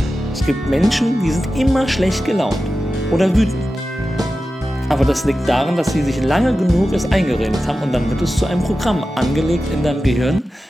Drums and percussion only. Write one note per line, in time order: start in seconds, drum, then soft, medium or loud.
0.00 crash medium
0.41 kick medium
0.41 open hi-hat medium
0.41 tambourine medium
0.82 snare loud
0.82 open hi-hat medium
0.82 tambourine loud
1.05 snare soft
1.26 open hi-hat soft
1.67 kick loud
1.67 open hi-hat medium
1.67 tambourine medium
2.10 open hi-hat medium
2.10 tambourine medium
2.51 snare loud
2.51 open hi-hat medium
2.51 tambourine loud
2.93 open hi-hat medium
2.93 tambourine medium
3.35 kick loud
3.35 open hi-hat medium
3.77 open hi-hat medium
3.77 tambourine medium
4.18 snare loud
4.18 open hi-hat medium
4.18 tambourine loud
4.41 snare soft
4.61 open hi-hat medium
5.02 kick loud
5.02 open hi-hat medium
5.02 tambourine medium
5.45 open hi-hat medium
5.45 tambourine medium
5.86 snare loud
5.86 open hi-hat medium
5.86 tambourine medium
6.28 open hi-hat soft
6.28 tambourine medium
6.69 kick loud
6.69 open hi-hat medium
7.11 kick medium
7.11 open hi-hat medium
7.11 tambourine medium
7.53 snare loud
7.53 open hi-hat medium
7.53 tambourine loud
7.75 snare soft
7.95 open hi-hat soft
8.37 kick loud
8.37 open hi-hat medium
8.37 tambourine medium
8.79 open hi-hat medium
8.79 tambourine medium
9.21 snare loud
9.21 open hi-hat medium
9.21 tambourine medium
9.63 open hi-hat medium
9.63 tambourine medium
10.05 kick loud
10.05 open hi-hat medium
10.05 tambourine soft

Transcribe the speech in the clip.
Es gibt Menschen, die sind immer schlecht gelaunt oder wütend. Aber das liegt daran, dass sie sich lange genug es eingeredet haben und dann wird es zu einem Programm angelegt in deinem Gehirn,